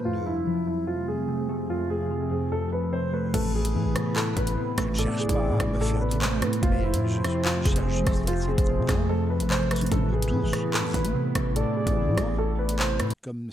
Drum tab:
CC |--------------------------------|--------------------------------|x-------------------------------|--------------------------------|
HH |--------------------------------|--------------------------------|x-----x-----x-------x-x-----x---|x-----x-----x---------x-----x-x-|
CP |--------------------------------|--------------------------------|----------------x---------------|------------------------x-------|
SD |--------------------------------|--------------------------------|------------r---------------r---|------------r---------------r---|
BD |--------------------------------|--------------------------------|o-------------------o-------o---|------o-----o-------------------|

CC |--------------------------------|--------------------------------|--------------------------------|--------------------------------|
HH |x-----x-----x-------x-x-----x---|x-----x-----x---------x-----xxxx|x-----x-----x-------x-x-----x---|x-----x-----x---------x-----x-x-|
CP |----------------x---------------|------------x-----------x-------|----------------x---------------|------------------------x-------|
SD |------------r---------------r---|------------r---------------r---|------------r---------------r---|------------r---------------r---|
BD |o-------------------o-------o---|------o-----o-------------------|o-------------------o-------o---|------o-----o-------------------|